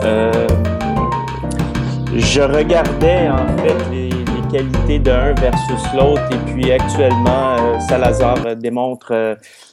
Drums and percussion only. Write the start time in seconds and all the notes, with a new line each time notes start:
0.02 high conga, high timbale
0.18 high conga
0.33 high conga, high timbale, low timbale
0.49 high conga
0.65 high conga, high timbale
0.81 high conga, high timbale
0.96 high conga, low timbale
1.12 high conga, high timbale
1.28 high conga, high timbale
1.44 high conga
1.59 high conga, high timbale, low timbale
1.75 high conga, low conga, high timbale
1.91 high conga
2.06 high conga, high timbale
2.22 high conga, high timbale, low timbale
2.38 high conga
2.54 high conga, high timbale
2.70 high conga
2.85 high conga, high timbale, low timbale
3.01 high conga
3.17 high conga, high timbale
3.33 high conga
3.38 high timbale
3.48 high conga, low timbale
3.58 low timbale
3.64 high conga
3.69 low timbale
3.79 high conga, high timbale
3.96 high conga
4.11 high conga, high timbale, low timbale
4.27 high conga, low conga, high timbale
4.43 high conga, low conga
4.58 high conga, high timbale
4.74 high conga, high timbale, low timbale
4.91 high conga
5.05 high conga, high timbale
5.22 high conga
5.37 high conga, high timbale, low timbale
5.53 high conga
5.69 high conga, high timbale
5.84 high conga, high timbale
6.00 high conga, low timbale
6.16 high conga, high timbale
6.32 high bongo, high conga, high timbale
6.47 high bongo, high conga
6.63 high bongo, high conga, high timbale, low timbale
6.79 high conga, low conga, high timbale
6.95 high bongo, high conga
7.11 high bongo, high conga, high timbale
7.26 high bongo, low bongo, high conga, high timbale, low timbale
7.42 high bongo, high conga
7.58 high bongo, high conga, high timbale
7.74 high bongo, high conga
7.89 high bongo, high conga, high timbale, low timbale
8.05 high bongo, high conga
8.20 high bongo, high conga, high timbale
8.36 low bongo, high conga, high timbale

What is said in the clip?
Euh, je regardais en fait les, qualités d'un versus l'autre et puis actuellement, euh, Salazar démontre